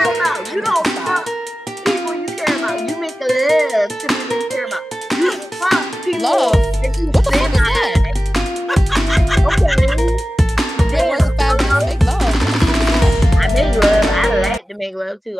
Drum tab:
CC |------------------------------------------------------------------------------------------------|------------------------------------------------------------------------------------------------|------------------------------------------------------------------------------------------------|------------------------------------------------------------------------------------------------|
HH |x-----x-----x-----x-----x-----------x-----x-----x-----x-----x-----x-----x-----------x-----------|x-----x-----x-----x-----x-----------x-----x-----x-----x-----x-----x-----x-----------x-----------|x-----x-----x-----x-----x-----------x-----x-----x-----x-----x-----x-----x-----------x-----------|x-----x-----x-----x-----x-----x-----o-----x-----x-----x-----x-----x-----x---x---x---x--x--x--x--|
SD |------------------------------------------------o-----------------------------------------------|------------o-----------------------------------o-----------------------------------------------|------------------------------------------------o-----------------------------------------------|------------o-----------------------------------o-----------------------------------------------|
BD |------------------------------------------------------------------------------------------------|------------------------------------------------------------------------------------------------|------------------------------------------------------------------------------------------------|------------------------------------------------------------------------------------------------|

CC |------------------------------------------------------------------------------------------------|------------------------------------------------------------------------------------------------|------------------------------------------------------------------------------------------------|------------------------------------------------------------------------------------------------|
HH |x-----x-----x-----x-----x-----------x-----x-----x-----x-----x-----x-----x-----------x-----------|x-----x-----x-----x-----x-----------x-----x-----x-----x-----x-----x-----x-----------x-----------|x-----x-----x-----x-----x-----------x-----x-----x-----x-----x-----x-----x-----------x-----------|x-----x-----x-----x-----x-----x-----o-----x-----x-----x-----x-----x-----x---x---x---x--x--x--x--|
SD |------------------------------------------------o-----------------------------------------------|------------o-----------------------------------o-----------------------------------------------|------------------------------------------------o-----------------------------------------------|------------o-----------------------------------o---o---o---o---o---o---o---o---o---o---o---o---|
BD |o-----------------------------------o-----------------------o-----------------------o-----------|------------------------------------o-----------------------o-----------o-----------o-----------|o-----------------------------------o-----------------------o-----------------------o-----------|------------------------------------o-----------------------------------o-----------------------|

CC |x-----------------------------------------------------------------------------------------------|
HH |x-----x-----x-----x-----x---x---x---------x-----x-----x-----x-----------x-----------x-----x-----|
SD |------------------------------------------------o-----------o-----------------------------------|
BD |o-----------o-----o-----------------------------------------------------------------------------|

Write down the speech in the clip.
about? I You need don't stop. fuck people you care about. You make a love to people you care about. You fuck people Love? that you What the fuck is that? Okay. In the great words Damn, of fabulous, hello? make love. What the fuck is that? I make love. I like to make love too.